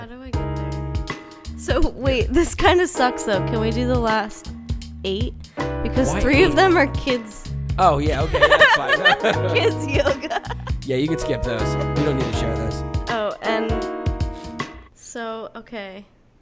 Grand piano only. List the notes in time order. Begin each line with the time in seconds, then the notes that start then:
0.33 D#4 E4 G#4 A#4
2.95 D#4 E4 G#4 A#4
3.33 D#4 E4 G#4 A#4
5.57 D4 E4 G4 B4
5.94 D4 E4 G4 C5
6.33 C#4 D#4 F#4 A4
6.41 A#4
8.82 F#4 B4
8.96 G#4 C#5
9.20 D#4 A#4
9.33 B3 D#4 F#4 A#4
11.08 F#4 B4
11.21 A#4 D#5
11.44 F#4 B4
11.58 B3 D#4 E4 G#4
11.95 B3 D#4 E4 G#4
12.33 A#3 D#4 E4 G#4
13.45 A#3 D#4 E4 G#4
13.69 A#3 D#4 E4 F#4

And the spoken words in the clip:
How do I get there? So wait, this kind of sucks though. Can we do the last eight? Because Why three of them are kids Oh yeah, okay, that's fine. kids yoga. yeah, you can skip those. We don't need to share those. Oh, and so okay.